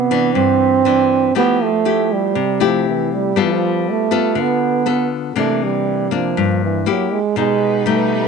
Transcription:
Already playing: nylon-string guitar C3, trombone B3
0.11 nylon-string guitar E3 D4
0.35 nylon-string guitar G2, trombone C4
0.85 nylon-string guitar E3 D4
1.35 nylon-string guitar F3 A3 E4 G4, trombone B3
1.63 trombone A3
1.85 nylon-string guitar A3 E4 G4
2.14 trombone G3
2.35 nylon-string guitar C3
2.60 nylon-string guitar A3 E4 G4
2.65 trombone F3
2.89 trombone E3
3.15 trombone G3
3.36 nylon-string guitar G3 B3 F4 A4
3.42 trombone F3
3.91 trombone A3
4.11 nylon-string guitar B3 F4 A4
4.35 nylon-string guitar D3
4.41 trombone B3
4.86 nylon-string guitar B3 F4 A4
5.36 nylon-string guitar C3 E3 A#3 D4, trombone A3
5.64 trombone G3
6.11 trombone F3, nylon-string guitar A#3 D4
6.37 nylon-string guitar G2
6.64 trombone E3
6.86 trombone F#3, nylon-string guitar A#3 E4 G4
7.13 trombone G#3
7.35 nylon-string guitar B2 D#4, trombone G#3, violin section B3 D#4 G4 B4
7.86 nylon-string guitar G3 A3 D#4, trombone A3

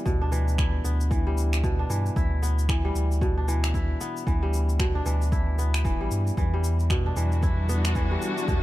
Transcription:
Already playing: kora E3 G3 B3 D4 E4
0.06 sub bass D2, kora B2, kick, shaker
0.21 kora D4
0.32 kora E3, shaker
0.48 shaker
0.58 kora E4, finger snap, kick, shaker
0.84 sub bass D2, kora B3, shaker
1.01 shaker
1.11 kora E3, kick, shaker
1.27 kora G3
1.38 shaker
1.53 finger snap, shaker
1.64 kora B2, kick, shaker
1.79 kora D4
1.90 sub bass G2, kora E3, shaker
2.06 shaker
2.16 sub bass D2, kora E4, kick, shaker
2.42 kora B3, shaker
2.59 shaker
2.69 kora E3, finger snap, kick, shaker
2.85 kora G3
2.95 sub bass D2, shaker
3.12 shaker
3.21 kora B2, kick, shaker
3.37 kora D4
3.48 kora E3, shaker
3.64 finger snap, shaker
3.74 kora E4, kick, shaker
4.01 kora B3, shaker
4.17 shaker
4.27 sub bass D2, kora E3, kick, shaker
4.43 kora G3
4.53 shaker
4.69 shaker
4.79 kora B2, finger snap, kick, shaker
4.95 kora D4
5.06 sub bass D2, kora E3, shaker
5.22 shaker
5.32 kora E4, kick, shaker
5.59 kora B3, shaker
5.74 finger snap, shaker
5.85 sub bass D1, kora E3, kick, shaker
6.01 sub bass A1, kora G3
6.11 sub bass G2, shaker
6.27 shaker
6.37 sub bass E2, kora E3, string section G3, kick, shaker
6.54 kora G3
6.64 shaker
6.80 string section D4, shaker
6.90 kora B2, finger snap, kick, shaker
7.06 kora D4, string section E4
7.16 sub bass E2, kora E3, string section F#4, shaker
7.32 shaker
7.39 kora E4, string section A4, kick, shaker
7.69 kora B3, shaker
7.85 finger snap, shaker
7.95 kora E3, kick, shaker
8.11 kora G3
8.22 shaker
8.38 shaker
8.48 sub bass E2, kora B2, kick, shaker

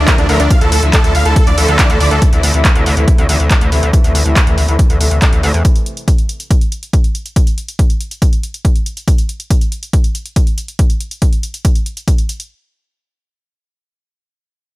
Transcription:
Already playing: downlifter
0.08 string section D3 F3 A3 E4, supersaw synth A#4, kick, clap, closed hi-hat
0.18 analog synth bass D2, supersaw synth D4, closed hi-hat
0.29 analog synth bass D2, string section D3 F3 A3 E4, supersaw synth A#4, open hi-hat
0.40 analog synth bass D2, supersaw synth D4, closed hi-hat
0.50 string section D3 F3 A3 E4, supersaw synth F5, kick, closed hi-hat
0.61 analog synth bass D2, string section D3 F3 A3 E4, supersaw synth A4, closed hi-hat
0.72 analog synth bass D2, supersaw synth A4, open hi-hat
0.83 analog synth bass D2, string section D3 F3 A3 E4, closed hi-hat
0.93 supersaw synth A4, kick, clap, closed hi-hat
1.04 analog synth bass D2, string section D3 F3 A3 E4, supersaw synth A4, closed hi-hat
1.15 analog synth bass D2, supersaw synth F5, open hi-hat
1.25 analog synth bass D2, string section D3 F3 A3 E4, supersaw synth A4, closed hi-hat
1.36 supersaw synth A4, kick, closed hi-hat
1.47 analog synth bass D2, string section D3 F3 A3 E4, supersaw synth D5, closed hi-hat
1.57 analog synth bass D2, string section D3 F3 A3 E4, supersaw synth A4, open hi-hat
1.68 analog synth bass D2, supersaw synth A4, closed hi-hat
1.79 string section D3 F3 A3 E4, supersaw synth D5, kick, clap, closed hi-hat
1.90 analog synth bass D2, supersaw synth A4, closed hi-hat
2.00 analog synth bass D2, string section D3 F3 A3 E4, supersaw synth D5, open hi-hat
2.11 analog synth bass D2, supersaw synth A4, closed hi-hat
2.22 string section C3 E3 A3 E4, kick, closed hi-hat
2.33 analog synth bass D2, string section C3 E3 A3 E4, closed hi-hat
2.43 analog synth bass D2, open hi-hat
2.54 analog synth bass D2, string section C3 E3 A3 E4, closed hi-hat
2.65 kick, clap, closed hi-hat
2.75 analog synth bass D2, string section C3 E3 A3 E4, closed hi-hat
2.86 analog synth bass D2, open hi-hat
2.97 analog synth bass D2, string section C3 E3 A3 E4, closed hi-hat
3.08 kick, closed hi-hat
3.18 analog synth bass D2, string section C3 E3 A3 E4, closed hi-hat
3.29 analog synth bass D2, string section C3 E3 A3 E4, open hi-hat
3.40 analog synth bass D2, closed hi-hat
3.50 string section C3 E3 A3 E4, kick, clap, closed hi-hat
3.61 analog synth bass D2, closed hi-hat
3.72 analog synth bass D2, string section C3 E3 A3 E4, open hi-hat
3.83 analog synth bass D2, closed hi-hat
3.93 string section C3 E3 A3 E4, kick, closed hi-hat
4.04 analog synth bass D2, string section C3 E3 A3 E4, closed hi-hat
4.15 analog synth bass D2, open hi-hat
4.26 analog synth bass D2, string section C3 E3 A3 E4, closed hi-hat
4.36 kick, clap, closed hi-hat
4.47 analog synth bass D2, string section C3 E3 A3 E4, closed hi-hat
4.58 analog synth bass D2, open hi-hat
4.68 analog synth bass D2, string section C3 E3 A3 E4, closed hi-hat
4.79 kick, closed hi-hat
4.90 analog synth bass D2, string section C3 E3 A3 E4, closed hi-hat
5.01 analog synth bass D2, string section C3 E3 A3 E4, open hi-hat
5.11 analog synth bass D2, closed hi-hat
5.22 string section C3 E3 A3 E4, kick, clap, closed hi-hat
5.33 analog synth bass D2, closed hi-hat
5.43 analog synth bass D2, string section C3 E3 A3 E4, open hi-hat
5.54 analog synth bass E2, closed hi-hat
5.65 kick, closed hi-hat
5.76 closed hi-hat
5.86 closed hi-hat
5.97 closed hi-hat
6.08 kick, closed hi-hat
6.18 closed hi-hat
6.29 closed hi-hat
6.40 closed hi-hat
6.51 kick, closed hi-hat
6.61 closed hi-hat
6.72 closed hi-hat
6.83 closed hi-hat
6.93 kick, closed hi-hat
7.04 closed hi-hat
7.15 closed hi-hat
7.26 closed hi-hat
7.36 kick, closed hi-hat
7.47 closed hi-hat
7.58 closed hi-hat
7.68 closed hi-hat
7.79 kick, closed hi-hat
7.90 closed hi-hat
8.01 closed hi-hat
8.11 closed hi-hat
8.22 kick, closed hi-hat
8.33 closed hi-hat
8.43 closed hi-hat
8.54 closed hi-hat
8.65 kick, closed hi-hat
8.76 closed hi-hat
8.86 closed hi-hat
8.97 closed hi-hat
9.08 kick, closed hi-hat
9.18 closed hi-hat
9.29 closed hi-hat
9.40 closed hi-hat
9.50 kick, closed hi-hat
9.61 closed hi-hat
9.72 closed hi-hat
9.83 closed hi-hat
9.93 kick, closed hi-hat
10.04 closed hi-hat
10.15 closed hi-hat
10.26 closed hi-hat
10.36 kick, closed hi-hat
10.47 closed hi-hat
10.58 closed hi-hat
10.68 closed hi-hat
10.79 kick, closed hi-hat
10.90 closed hi-hat
11.01 closed hi-hat
11.11 closed hi-hat
11.22 kick, closed hi-hat
11.33 closed hi-hat
11.43 closed hi-hat
11.54 closed hi-hat
11.65 kick, closed hi-hat
11.75 closed hi-hat
11.86 closed hi-hat
11.97 closed hi-hat
12.08 kick, closed hi-hat
12.18 closed hi-hat
12.29 closed hi-hat
12.40 closed hi-hat

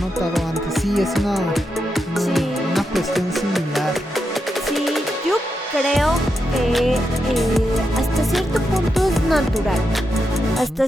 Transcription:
Already playing: string section E3 B3 G#4 D#6, supersaw synth B3 E4 G#4 D#5 E5, riser
0.16 synth pluck B4, closed hi-hat
0.36 synth pluck A4, kick, snare, closed hi-hat
0.56 synth pluck A4, closed hi-hat
0.67 supersaw synth B3 E4 G#4 D#5 E5
0.76 synth pluck G#4, kick, snare, closed hi-hat
0.96 closed hi-hat
1.16 string section A3 C#5, supersaw synth E4 C#5 E5, synth pluck C#5, kick, snare, closed hi-hat
1.36 closed hi-hat
1.47 supersaw synth A3 E4 G#4 C#5 E5, synth pluck B4
1.56 kick, snare, closed hi-hat
1.76 synth pluck A4, closed hi-hat
1.96 synth pluck G#4, kick, snare, closed hi-hat
2.16 synth pluck G#4, closed hi-hat, high woodblock
2.27 supersaw synth A3 E4 G#4 C#5 E5
2.36 synth pluck G#4, kick, snare, closed hi-hat
2.56 closed hi-hat
2.76 string section A2 D4 F#4, supersaw synth A3 D4 F#4 C#5 E5, synth pluck D5, kick, snare, closed hi-hat
2.96 snare, closed hi-hat
3.07 supersaw synth A3 D4 F#4 C#5 E5, synth pluck C#5
3.16 kick, snare, closed hi-hat
3.36 synth pluck B4, snare, closed hi-hat
3.56 supersaw synth F#4, synth pluck D5, kick, snare, closed hi-hat
3.76 snare, closed hi-hat
3.87 supersaw synth A3 D4 F#4 C#5 E5, synth pluck C#5
3.96 kick, snare, closed hi-hat
4.16 string section F#3 D#4 A4 B4, synth pluck B4, snare, closed hi-hat
4.36 supersaw synth A3 C#4 F#4 C#5 D#5, synth pluck C#5, kick, snare, closed hi-hat
4.47 snare
4.56 snare, closed hi-hat
4.67 supersaw synth A3 C#4 F#4 C#5 D#5, synth pluck C#5, snare
4.76 supersaw synth A3 C#4 F#4 C#5, synth pluck C#5, kick, snare, closed hi-hat
4.88 snare
4.96 snare, closed hi-hat
5.07 supersaw synth A3 C#4 F#4 C#5 D#5, synth pluck C#5, snare
5.16 reverse cymbal
5.56 high tom
5.68 high tom
5.87 mid tom
5.96 detuned saw bass E1, supersaw synth B3 E4 G#4 D#5 E5, string section B3 E4 G#4, kick, closed hi-hat, crash, sub drop
6.16 closed hi-hat
6.27 detuned saw bass E1, supersaw synth B3 E4 D#5 E5, kick
6.36 closed hi-hat
6.56 closed hi-hat
6.76 clap, closed hi-hat
6.96 closed hi-hat
7.07 detuned saw bass E1, supersaw synth B3 E4 G#4 D#5 E5
7.16 closed hi-hat
7.36 open hi-hat
7.56 detuned saw bass A1, string section C#3 A3, supersaw synth A3 E4 G#4 C#5, kick, closed hi-hat
7.76 closed hi-hat
7.87 detuned saw bass A1, supersaw synth A3 E4 G#4 C#5 E5
7.96 closed hi-hat
8.16 closed hi-hat
8.36 clap, closed hi-hat
8.56 closed hi-hat, high woodblock
8.67 detuned saw bass A1, supersaw synth A3 E4 G#4 C#5 E5
8.76 closed hi-hat
8.87 kick
8.96 kick, open hi-hat
9.16 detuned saw bass A1, string section D3 F#3 E4 C#5, supersaw synth A3 D4 F#4 C#5 E5, kick, closed hi-hat
9.36 closed hi-hat
9.47 detuned saw bass A1, supersaw synth A3 D4 F#4 C#5 E5, kick
9.56 closed hi-hat
9.76 closed hi-hat
9.96 clap, closed hi-hat
10.16 closed hi-hat
10.27 detuned saw bass A1, supersaw synth A3 D4 F#4 C#5 E5
10.36 closed hi-hat
10.56 string section A3 B3 F#4, open hi-hat

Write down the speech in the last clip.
notado antes. Sí, es una, una, una cuestión similar. Sí, yo creo que eh, hasta cierto punto es natural. Hasta